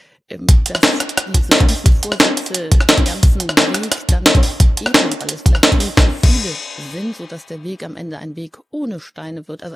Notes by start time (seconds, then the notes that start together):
0.49 kick, closed hi-hat
0.66 closed hi-hat
0.75 cross-stick
0.83 snare, closed hi-hat
1.00 cross-stick, closed hi-hat
1.09 closed hi-hat
1.17 cross-stick, closed hi-hat
1.34 kick, closed hi-hat
1.51 snare, closed hi-hat
1.60 kick, closed hi-hat
1.69 open hi-hat
1.86 kick, closed hi-hat
2.03 closed hi-hat
2.12 cross-stick
2.20 snare, closed hi-hat
2.37 closed hi-hat
2.46 closed hi-hat
2.54 closed hi-hat
2.72 kick, closed hi-hat
2.80 cross-stick
2.89 snare, closed hi-hat
2.98 kick, closed hi-hat
3.06 open hi-hat
3.23 kick, closed hi-hat
3.40 closed hi-hat
3.49 cross-stick
3.57 snare, closed hi-hat
3.74 cross-stick, closed hi-hat
3.83 closed hi-hat
3.92 cross-stick, closed hi-hat
4.09 kick, closed hi-hat
4.26 snare, closed hi-hat
4.35 kick, closed hi-hat
4.43 open hi-hat
4.60 kick, closed hi-hat
4.77 closed hi-hat
4.86 cross-stick
4.94 snare, closed hi-hat
5.12 closed hi-hat
5.21 closed hi-hat
5.29 closed hi-hat
5.46 kick, closed hi-hat
5.55 cross-stick
5.63 snare, closed hi-hat
5.72 kick, closed hi-hat
5.80 open hi-hat
5.97 kick, snare
6.23 kick, crash